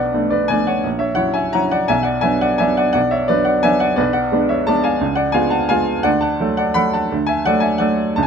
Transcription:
grand piano
Already playing: B1 D5 F#5
0.14 A3 B3 D4
0.30 B4 D5
0.48 A3 B3 D4 D5 G#5
0.67 C#5 F#5
0.84 A#1
0.99 C#5 E5
1.15 F#3 C#4 E4 C#5 F#5
1.34 E5 G#5
1.53 F#3 C#4 E4 F#5 A#5
1.71 D5 F#5
1.88 B1 E5 G#5
2.03 D5 F#5
2.21 F#3 B3 D4 E5 G#5
2.41 D5 F#5
2.58 F#3 B3 D4 E5 G#5
2.77 D5 F#5
2.93 B1 D5 F#5
3.11 C#5 E5
3.28 F#3 B3 D4 B4 D5
3.45 D5 F#5
3.63 F#3 B3 D4 E5 G#5
3.80 D5 F#5
3.96 B1 B4 D5
4.13 D5 F#5
4.32 G#3 B3 D4
4.49 C#5 E5
4.67 G#3 B3 D4 D5 A5
4.84 F5 G#5
5.01 C#2
5.15 D5 F#5
5.32 G#3 B3 F4 F5 G#5
5.50 F#5 A5
5.69 G#3 B3 F4 F5 G#5
6.03 D2 D5 F#5
6.21 F#5 A5
6.40 F#3 A3 A4
6.57 D5 F#5
6.74 F#3 A3 A4 F#5 B5
6.93 F#5 A5
7.12 D2
7.27 E5 G#5
7.45 F#3 A3 A4 D5 F#5
7.60 E5 G#5
7.78 F#3 A3 A4 D5 F#5
8.16 C#2 A5
8.23 G#5

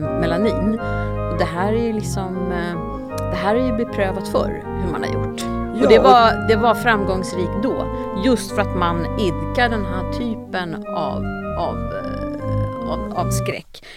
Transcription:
pipe organ
Already playing: D#5
0.05 A#1 A#2 C#4 G4
0.23 C4
0.41 G1 G2 A#4
0.59 A#3
0.77 G#1 G#2 G#3 C5 F5
1.16 D#5
1.35 C#5
1.54 A#1 A#2 G3 A#4
1.74 G#4
1.93 C2 C3 F3
2.13 F4
2.33 A#1 A#2 G3 G4 C5
2.51 G#3
2.72 G#1 G#2 A#3 G#4 C#5
2.90 C4
3.10 G1 G2 A#4 D#5
3.50 F1 F2 C5
3.87 G#1 G#2 G#3 G#4 C5
4.05 A#4
4.26 G1 G2
4.43 G#4
4.63 F1 F2 A#3 G4 A#4
5.00 G#1 G#2 C5
5.39 A#1 A#2 F4 C#5
5.78 G1 G2 D#5
6.16 F1 F2 G#3 G#4 F5
6.35 G1 G2
6.54 A#4
6.73 D#1 D#2
6.91 F1 F2 C4 G#4 C5
7.12 A#3
7.32 G1 G2 G#3 A#4
7.52 A#3
7.70 A1 A2 C4 A4
7.90 B3
8.09 B1 B2 A3
8.29 G3
8.49 G1 G2 B3 B4 D5
8.69 C4
8.88 B3
9.09 C4
9.28 D4
9.67 B3
9.87 C4
10.07 D4
10.26 B3
10.46 G3
10.66 G#3
10.84 G3 D#5
11.05 G1 G2
11.23 F5
11.42 D#1 D#2 D#5
11.62 F1 F2 A#3 D5
12.00 G1 G2 C4
12.19 D4
12.40 G#1 G#2 C4 C5
12.77 A#1 A#2 A#3
12.97 G#3
13.15 B1 B2 G3 D5

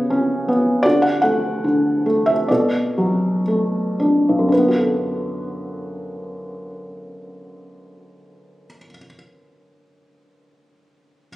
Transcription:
felt piano
Already playing: C#3 B3 F#4 C#5
0.10 C#4
0.48 B3
0.83 D3 F#4 D5
1.02 F#5
1.22 A3 F#5
1.64 D3
2.06 A3
2.26 E5
2.48 B2 A4 D5
2.98 F#3
3.48 A3
4.00 D4
4.29 B1
4.39 F#2
4.49 D3 B4
4.58 B3
4.68 F#4
4.78 A4

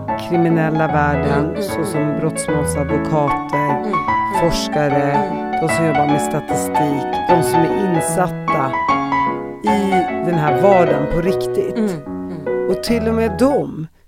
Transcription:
grand piano
0.08 A2 C#5 E5 A5
0.34 F#5
0.49 E3 A3 C#4 A4 C#5 E5
0.75 G#5
0.89 E2 F#5
1.14 G#4 B4 E5
1.29 E3 G#3 D4
1.55 D5
1.68 A2 E4 A4 C#5
1.94 A4 C#5 E5
2.11 E3 A3 C#4
2.36 C#5
2.48 E2 B4
2.75 C#5
2.88 E3 A3 C#4 E4 A4 C#5
3.27 D3 F#5 A5 C#6
3.53 B5
3.68 F#3 A3 D4 D5 F#5 A5
3.93 C#6
4.07 A2 B5
4.34 C#5 E5 A5
4.49 G3 A3 C#4
4.73 G5
4.90 D3 A4 D5 F#5
5.14 D5 F#5 A5
5.29 F#3 A3 D4
5.53 F#5
5.69 A2 E5
5.95 F#5
6.08 F#3 A3 D4 D5 G#5
6.49 F#2 B4 D#5 F#5
6.75 D#5 F#5 A5
6.89 F#3 B3 D#4
7.13 G#5
7.29 B2 D#5 F#5 A5
7.54 D#5 F#5 A5
7.69 F#3 B3 D#4
7.94 B4 E5 G#5
8.08 E3
8.48 G#3 B3 E4 E5 G#5 C#6
8.73 B5
8.88 C#3 F5 G#5 C#6
9.12 B5
9.26 G#3 B3 F4
9.67 F#2 C#5 F#5 A5
9.92 F#5
10.08 A3 C#4 F#4 E5
10.33 G#5
10.47 B2 C5 D#5 F#5
10.72 E5
10.86 A3 C4 D#4 B4 C5 D#5
11.11 B4
11.26 B2 F#4 B4 D#5
11.68 F#3 B3 F#4
12.06 F#2
12.46 F#3 B3 F#4 B4
12.71 D#5
12.87 E2 G#3 E5
13.11 E5
13.27 E3 B3 G#4 G#5
13.50 F#5

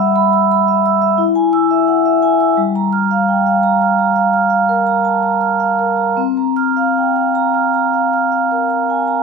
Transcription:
vibraphone
Already playing: G3 F#5 B5 E6
0.00 E5
0.16 B5
0.33 E6
0.52 B5
0.68 E5
0.86 E6
1.02 E5
1.18 E4
1.35 G#5
1.53 E6
1.71 E5
1.88 F#5
2.06 E5
2.22 G#5
2.40 E6
2.57 G3
2.75 A#5
2.93 F6
3.11 F5
3.29 G5
3.46 F5
3.63 A#5
3.82 F6
3.99 A#5
4.16 F5
4.34 F6
4.50 F5
4.69 A#4
4.87 A#5
5.05 A5
5.23 A#5
5.41 F6
5.60 F5
5.79 A#4
5.97 A#5
6.17 C4
6.37 A#5
6.56 F6
6.77 F5
6.98 G5
7.16 F5
7.35 A#5
7.54 F6
7.74 A#5
7.94 F5
8.13 F6
8.32 F5
8.52 A#4
8.70 A#5
8.90 G#5
9.07 A#5

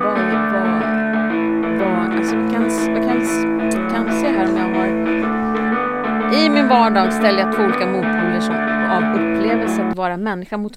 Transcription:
clean electric guitar
Already playing: D3 B3
0.15 D3 A3
0.32 D3 A3
0.64 D3 A3
0.81 D3 A3
1.13 D3 A3
1.30 A2 E3
1.63 A2 E3
1.79 A2 F#3
2.11 A2 E3
2.28 A2 E3
2.60 A2 E3
2.78 A2 E3
3.10 A2 E3
3.27 A2 E3
3.59 A2 E3
3.74 A2 F#3
4.07 A2 E3
4.24 A2 E3
4.57 A2 E3
4.74 A2 E3
5.06 A2 E3
5.22 D3 A3
5.55 D3 A3
5.72 D3 B3
6.04 D3 A3
6.20 D3 A3
6.53 D3 A3
6.71 D3 A3
7.04 D3 A3
7.20 D3 A3
7.53 D3 A3
7.69 D3 B3
8.02 D3 A3
8.18 D3 A3
8.50 D3 A3
8.67 D3 A3
8.99 D3 A3
9.16 A2 E3
9.48 A2 E3
9.65 A2 F#3

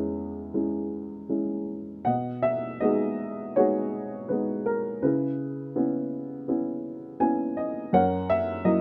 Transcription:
upright piano
Already playing: E2 G#3 C#4 E4 G#4 C#5 E5
0.54 G#3 C#4 E4
1.29 G#3 C#4 E4
2.05 B2 D#5 F#5
2.42 E5
2.80 G#3 B3 D#4 F#4 G#4 D#5
3.56 G#3 B3 D#4 F#4 G#4 C#5
4.28 G#3 B3 D#4 B4
4.66 A#4
5.02 C#3 E4 G#4 B4
5.76 B3 C#4 E4
6.48 B3 C#4 E4
7.20 B3 C#4 E4 G#5
7.57 D#5
7.93 F#2 A#4 C#5 F#5
8.30 E5
8.65 F#3 A#3 E4 D#5

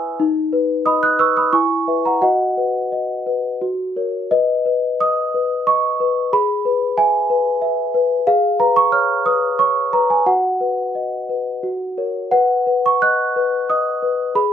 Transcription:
celesta
Already playing: E4 B4 E5 G#5 B5 C#6 D#6 E6
0.20 D#4
0.53 B4
0.86 D#5 B5 D#6
1.03 D#6 F#6
1.19 B4 C#6 E6
1.37 B5 D#6
1.53 E4 G#5 C#6
1.88 B4 E5
2.05 F#5 A#5
2.22 F#4 D#5 F#5
2.57 B4
2.92 D#5
3.27 B4
3.61 F#4
3.96 A#4 C#5
4.31 B4 D#5
4.66 B4
5.01 D#5 D#6
5.34 B4
5.67 D#5 C#6
6.00 B4
6.33 G#4 B5
6.65 B4
6.98 E5 G#5
7.30 B4
7.62 E5
7.94 B4
8.27 G#4 F5
8.60 B4 A#5
8.76 C#6
8.92 C#5 F6
9.26 B4 D#6
9.59 C#5 C#6
9.93 B4 A#5
10.10 G#5
10.26 F#4 F#5
10.61 B4
10.95 D#5
11.29 B4
11.63 F#4
11.98 A#4 C#5
12.31 B4 F#5
12.67 B4
12.86 C#6
13.02 D#5 F#6
13.36 B4
13.70 D#5 D#6
14.02 B4
14.35 G#4 B5

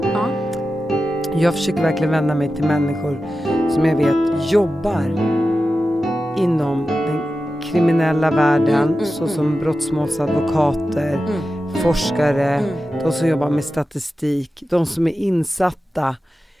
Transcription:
nylon-string guitar
0.03 A#2 D3 G3 C4 G4
0.90 D3 G4
1.52 G3
1.77 F2 F4
2.62 G2 F4
3.22 F2
3.45 E2 E3 G4
3.50 D4
4.03 E4
4.32 F#2
4.90 G2
5.17 A2 E3 G3 B3 F#4
6.03 B2 F#4
6.62 C#3
6.88 D3 A3 C#4 F#4
7.47 C#4
7.73 A3 F#4
8.31 E4
8.57 A2
9.16 C#4
9.41 D3
10.00 E3
10.27 F#2 F#3 A3 E4
10.88 A3
11.13 F#3 A4
11.75 D#4
12.01 B2 F#3 A3
12.63 A3
12.92 C3
13.53 D#3

